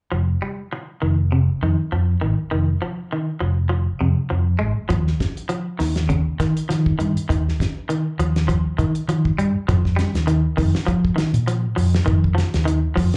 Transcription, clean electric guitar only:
0.12 0.30 F3 medium
0.42 0.60 G3 medium
0.73 muted clean electric guitar stroke medium
1.02 1.20 D#3 medium
1.32 1.50 C3 medium
1.63 1.80 D#3 medium
1.92 2.10 F3 medium
2.21 2.39 D#3 medium
2.51 2.69 D#3 medium
2.82 3.00 F3 medium
3.13 3.30 D#3 medium
3.40 3.58 F3 medium
3.69 3.88 F3 medium
4.01 4.18 C3 medium
4.30 4.48 F3 medium
4.59 4.77 G#3 medium
4.89 5.07 F3 medium
5.49 5.67 F3 medium
5.79 5.97 D#3 medium
6.09 6.27 C#3 medium
6.40 6.58 D#3 medium
6.69 6.87 F3 medium
6.99 7.17 D#3 medium
7.29 7.47 D#3 medium
7.89 8.07 D#3 medium
8.19 8.37 F3 medium
8.48 8.66 F3 medium
8.78 8.96 D#3 medium
9.09 9.26 F3 medium
9.38 9.56 G3 medium
9.68 9.86 F3 medium
9.96 10.14 G3 medium
10.27 10.45 D#3 medium
10.57 10.75 D#3 medium
10.87 11.04 F3 medium
11.16 11.34 D#3 medium
11.47 11.65 F3 medium
11.76 11.94 F3 medium
12.06 12.24 D#3 medium
12.35 12.53 F3 medium
12.65 12.83 D#3 medium
12.96 13.14 F3 medium

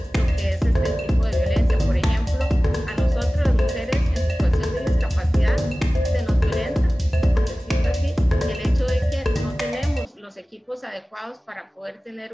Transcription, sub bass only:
0.28 0.39 D2 loud
0.38 0.48 F2 loud
0.75 0.83 D2 loud
1.33 1.43 D2 medium
1.46 1.54 D2 medium
1.70 1.95 A1 medium
1.93 2.01 F2 medium
2.27 2.46 D2 medium
2.64 2.72 D2 loud
3.22 3.32 D2 medium
3.35 3.43 D2 loud
3.59 3.66 A1 medium
4.06 4.18 D2 loud
4.16 4.26 F2 loud
4.53 4.61 D2 loud
5.10 5.21 D2 medium
5.24 5.32 D2 loud
5.48 5.55 A1 loud
5.95 6.06 D2 medium
6.05 6.15 F2 loud
6.42 6.50 D2 loud
7.00 7.10 D2 medium
7.13 7.21 D2 loud
7.37 7.44 A1 medium
7.84 7.95 D2 loud
7.94 8.04 F2 loud
8.31 8.39 D2 loud
8.89 8.99 D2 medium
9.02 9.10 D2 loud
9.26 9.33 A1 medium
9.83 9.93 D2 medium

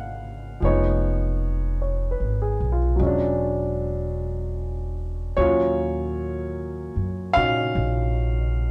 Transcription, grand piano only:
0.00 0.59 F3 soft
0.00 0.61 G#3 soft
0.00 0.62 A#3 soft
0.00 0.64 C4 soft
0.00 0.62 C#4 soft
0.00 0.64 D#4 soft
0.00 0.63 G#4 soft
0.00 0.58 F5 medium
0.00 0.63 F#5 medium
0.00 0.63 G#5 medium
0.60 2.99 F3 soft
0.60 2.98 G#3 soft
0.60 3.01 B3 soft
0.65 3.01 D#4 soft
0.65 1.80 C#5 medium
1.82 2.35 C#5 soft
2.11 2.61 B4 soft
2.42 2.78 G#4 soft
2.72 3.12 F4 soft
2.96 5.35 F#3 soft
2.96 5.37 G#3 soft
3.03 5.37 C#4 soft
3.03 5.40 D4 soft
5.37 8.71 A#2 soft
5.37 8.71 F#3 soft
5.37 7.33 C#4 soft
5.37 8.71 F4 soft
5.37 7.29 C#5 medium
7.33 8.71 C#4 soft
7.33 8.71 D#4 soft
7.33 8.71 F#4 soft
7.33 8.71 F5 medium

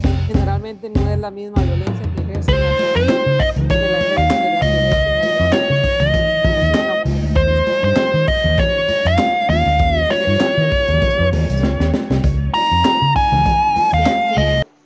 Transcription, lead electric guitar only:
2.49 2.95 C5 medium
2.96 3.41 C5 medium
3.39 3.48 D#5 medium
3.71 4.15 C#5 loud
4.18 4.62 F5 loud
4.62 5.56 D#5 loud
5.52 6.02 C#5 medium
6.00 7.01 D#5 medium
7.36 7.83 C5 medium
7.84 8.25 C5 medium
8.28 8.59 D#5 medium
8.59 9.07 C#5 loud
9.07 9.49 F5 loud
9.50 9.98 F5 loud
9.98 10.12 D#5 loud
10.10 11.28 C#5 medium
12.54 13.11 A#5 loud
13.16 13.89 G#5 loud
13.94 14.37 F5 medium
14.38 14.62 D#5 medium

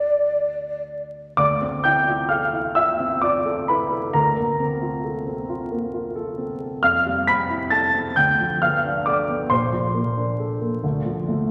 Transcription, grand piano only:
0.00 1.32 D2 soft
0.00 1.32 C4 soft
0.00 1.33 F4 soft
0.00 1.34 G4 soft
0.00 1.34 E5 soft
1.37 4.10 D2 medium
1.37 1.81 D5 medium
1.37 1.84 D6 medium
1.61 1.98 C4 soft
1.84 2.21 E4 soft
1.84 2.28 G5 medium
1.84 2.30 G6 medium
2.08 2.45 F4 soft
2.29 2.67 A4 soft
2.29 2.73 F5 medium
2.29 2.76 F6 medium
2.53 2.90 E4 soft
2.75 3.13 F4 soft
2.75 3.19 E5 medium
2.75 3.22 E6 medium
3.00 3.36 C4 soft
3.22 3.59 F4 soft
3.22 3.65 D5 medium
3.22 3.68 D6 medium
3.45 3.82 A4 soft
3.68 4.05 E4 soft
3.68 4.11 B4 medium
3.68 4.14 B5 medium
3.92 4.14 A4 soft
4.13 6.79 D2 medium
4.13 6.79 A#4 medium
4.13 6.82 A#5 medium
4.37 4.72 A#3 soft
4.60 4.95 C4 soft
4.82 5.17 F4 soft
5.04 5.39 A4 soft
5.26 5.61 C4 soft
5.49 5.84 F4 soft
5.72 6.07 A#3 soft
5.94 6.29 F4 soft
6.16 6.51 A4 medium
6.38 6.74 C4 soft
6.60 6.83 A4 soft
6.83 8.12 F2 medium
6.83 7.25 F5 medium
6.83 7.27 F6 medium
7.06 7.41 G3 soft
7.27 7.63 C4 soft
7.27 7.69 B5 medium
7.27 7.71 B6 medium
7.50 7.85 E4 soft
7.70 8.07 A4 soft
7.70 8.13 A5 medium
7.70 8.15 A6 medium
7.94 8.16 C4 soft
8.16 9.47 D2 medium
8.16 8.59 G5 medium
8.16 8.61 G6 medium
8.40 8.75 F3 soft
8.62 8.98 B3 soft
8.62 9.03 F5 medium
8.62 9.06 F6 medium
8.84 9.19 D4 soft
9.06 9.42 A4 soft
9.06 9.48 D5 medium
9.06 9.50 D6 medium
9.29 9.51 B3 soft
9.50 10.79 A#1 medium
9.50 11.50 C5 medium
9.50 11.50 C6 medium
9.73 10.08 F3 soft
9.95 10.30 A#3 soft
10.17 10.52 D4 soft
10.39 10.74 A4 soft
10.61 10.83 A#3 soft
10.84 11.50 D2 medium
11.05 11.43 F3 soft
11.28 11.50 A3 soft

